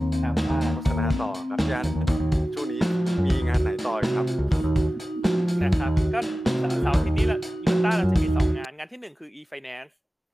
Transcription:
0.00 0.45 D#2 medium
0.12 0.29 C4 medium
0.12 closed hi-hat medium
0.37 0.53 D#4 medium
0.37 snare medium
0.37 closed hi-hat medium
0.50 0.73 D#2 medium
0.61 0.77 A#3 medium
0.61 snare soft
0.61 closed hi-hat medium
0.85 1.09 D#2 medium
0.85 1.01 A#3 medium
0.85 kick medium
0.85 closed hi-hat medium
1.10 1.26 C4 medium
1.10 kick medium
1.10 snare soft
1.10 closed hi-hat medium
1.34 1.50 C4 medium
1.34 closed hi-hat medium
1.58 1.71 D#2 medium
1.58 1.74 D#4 medium
1.58 snare medium
1.58 closed hi-hat medium
1.83 1.95 D#2 medium
1.83 1.99 A#3 medium
1.83 closed hi-hat medium
1.95 2.07 D#2 medium
2.07 2.19 D#2 medium
2.07 2.23 D#4 medium
2.07 kick loud
2.07 closed hi-hat medium
2.20 2.43 D#2 medium
2.32 2.48 F#4 medium
2.32 kick medium
2.32 closed hi-hat medium
2.57 2.72 D#4 medium
2.57 closed hi-hat medium
2.81 3.15 F3 medium
2.81 2.97 F#4 medium
2.81 snare loud
2.81 closed hi-hat medium
3.06 3.21 F4 medium
3.06 snare soft
3.06 closed hi-hat medium
3.18 3.29 F#2 medium
3.29 3.41 D#2 medium
3.29 3.45 D#4 medium
3.29 kick medium
3.29 closed hi-hat medium
3.42 3.64 D#2 medium
3.54 3.70 F#4 medium
3.54 kick medium
3.54 closed hi-hat medium
3.79 3.94 D#4 medium
3.79 snare soft
3.79 closed hi-hat medium
4.02 4.37 C3 medium
4.02 4.19 F#4 medium
4.02 snare loud
4.02 closed hi-hat medium
4.27 4.42 F4 medium
4.27 closed hi-hat medium
4.39 4.50 C#2 medium
4.51 4.63 D#2 loud
4.51 4.67 D#4 medium
4.51 kick loud
4.51 closed hi-hat medium
4.64 4.86 D#2 medium
4.76 4.91 F#4 medium
4.76 kick medium
4.76 closed hi-hat medium
5.00 5.15 D#4 medium
5.00 closed hi-hat medium
5.23 5.59 F3 medium
5.23 5.39 F#4 medium
5.23 snare medium
5.23 closed hi-hat medium
5.48 5.64 F4 medium
5.48 closed hi-hat medium
5.61 5.72 F#2 medium
5.72 5.84 D#2 loud
5.72 5.88 D#4 medium
5.72 kick loud
5.72 closed hi-hat medium
5.85 6.08 D#2 medium
5.96 6.12 F#4 medium
5.96 kick medium
5.96 closed hi-hat medium
6.21 6.37 D#4 medium
6.21 snare soft
6.21 closed hi-hat medium
6.45 6.80 C3 medium
6.45 6.61 F#4 medium
6.45 snare medium
6.45 closed hi-hat medium
6.69 6.85 F4 medium
6.69 closed hi-hat medium
6.82 6.94 C#2 medium
6.93 7.05 D#2 medium
6.93 7.09 D#4 medium
6.93 kick loud
6.93 closed hi-hat medium
7.06 7.29 D#2 medium
7.18 7.34 F#4 medium
7.18 kick medium
7.18 closed hi-hat medium
7.42 7.58 D#4 medium
7.42 closed hi-hat medium
7.67 8.01 F3 medium
7.67 7.83 F#4 medium
7.67 snare medium
7.67 closed hi-hat medium
7.91 8.07 F4 medium
7.91 closed hi-hat medium
8.03 8.15 F#2 medium
8.15 8.27 D#2 loud
8.15 8.31 D#4 medium
8.15 kick loud
8.15 closed hi-hat medium
8.28 8.51 D#2 medium
8.40 8.56 F#4 medium
8.40 kick medium
8.40 closed hi-hat medium

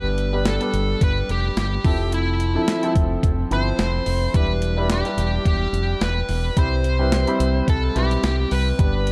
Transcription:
0.00 0.57 G1 medium
0.00 0.21 G3 medium
0.00 0.21 B3 medium
0.00 0.21 D4 medium
0.00 0.21 B4 medium
0.00 0.48 B4 loud
0.18 closed hi-hat medium
0.33 0.53 G3 medium
0.33 0.53 B3 medium
0.33 0.53 D4 medium
0.33 0.53 B4 medium
0.45 1.03 A4 medium
0.45 snare loud
0.45 closed hi-hat medium
0.61 1.42 G3 medium
0.61 1.42 B3 medium
0.61 1.42 D4 medium
0.61 1.42 B4 medium
0.61 closed hi-hat soft
0.73 0.93 G1 medium
0.73 closed hi-hat medium
1.01 1.21 G1 medium
1.01 1.28 B4 loud
1.01 kick medium
1.01 closed hi-hat medium
1.29 1.49 F1 medium
1.29 1.57 G4 medium
1.29 closed hi-hat medium
1.56 1.76 G1 medium
1.56 2.14 G4 medium
1.56 snare loud
1.56 closed hi-hat medium
1.84 2.56 F1 medium
1.84 2.40 F3 medium
1.84 2.40 C4 medium
1.84 2.40 E4 medium
1.84 2.41 A4 medium
1.84 kick loud
1.84 open hi-hat medium
2.12 2.93 E4 medium
2.12 closed hi-hat medium
2.40 closed hi-hat medium
2.55 2.75 F3 medium
2.55 2.75 C4 medium
2.55 2.75 E4 medium
2.55 2.75 A4 medium
2.68 snare loud
2.68 closed hi-hat medium
2.83 3.33 F3 medium
2.83 3.33 C4 medium
2.83 3.34 E4 medium
2.83 3.34 A4 medium
2.83 closed hi-hat soft
2.95 3.15 F1 medium
2.95 kick medium
2.95 closed hi-hat medium
3.23 3.43 F1 loud
3.23 kick medium
3.23 closed hi-hat medium
3.51 3.71 G1 medium
3.51 4.12 F3 medium
3.51 4.13 C4 medium
3.51 4.13 E4 medium
3.51 4.36 C5 medium
3.51 4.13 B5 medium
3.51 closed hi-hat medium
3.78 3.98 F1 loud
3.78 snare loud
3.78 closed hi-hat medium
4.06 4.26 F1 medium
4.06 open hi-hat medium
4.34 5.02 E1 medium
4.34 4.65 G3 medium
4.34 4.65 D4 medium
4.34 4.65 E4 medium
4.34 4.65 B4 medium
4.34 4.87 B4 medium
4.34 kick loud
4.34 closed hi-hat medium
4.62 closed hi-hat medium
4.77 4.97 G3 medium
4.77 4.97 D4 medium
4.77 4.97 E4 medium
4.77 4.97 B4 medium
4.90 5.46 G4 medium
4.90 snare medium
4.90 closed hi-hat medium
5.05 5.86 G3 medium
5.05 5.86 D4 medium
5.05 5.86 E4 medium
5.05 5.87 B4 medium
5.05 closed hi-hat soft
5.17 5.37 E1 medium
5.17 closed hi-hat medium
5.45 5.65 E1 loud
5.45 6.04 G4 medium
5.45 kick medium
5.45 closed hi-hat medium
5.72 5.93 F1 medium
5.72 closed hi-hat medium
6.01 6.21 E1 loud
6.01 6.58 B4 medium
6.01 snare loud
6.01 closed hi-hat medium
6.28 6.49 E1 medium
6.28 open hi-hat medium
6.57 7.24 C2 loud
6.57 6.87 G3 medium
6.57 6.88 C4 medium
6.57 6.88 E4 medium
6.57 7.69 C5 medium
6.57 6.88 B5 medium
6.57 kick loud
6.57 closed hi-hat medium
6.84 closed hi-hat medium
6.99 7.19 G3 medium
6.99 7.19 C4 medium
6.99 7.20 E4 medium
6.99 7.20 B4 medium
7.12 snare medium
7.12 closed hi-hat medium
7.27 7.78 G3 medium
7.27 7.78 C4 medium
7.27 7.78 E4 medium
7.27 7.78 B5 medium
7.27 closed hi-hat soft
7.40 7.60 C2 medium
7.40 closed hi-hat medium
7.68 7.88 C2 loud
7.68 7.97 A4 medium
7.68 kick medium
7.68 closed hi-hat medium
7.95 8.15 B1 medium
7.95 8.57 G3 medium
7.95 8.57 C4 medium
7.95 8.57 E4 medium
7.95 8.53 G4 medium
7.95 8.57 B4 medium
7.95 closed hi-hat medium
8.11 closed hi-hat medium
8.23 8.43 C2 medium
8.23 snare loud
8.23 closed hi-hat medium
8.51 8.71 C2 medium
8.51 9.11 B4 medium
8.51 open hi-hat medium
8.79 9.11 G1 medium
8.79 9.09 G3 medium
8.79 9.10 B3 medium
8.79 9.10 D4 medium
8.79 9.10 B4 medium
8.79 kick loud
8.79 closed hi-hat medium
9.07 closed hi-hat medium

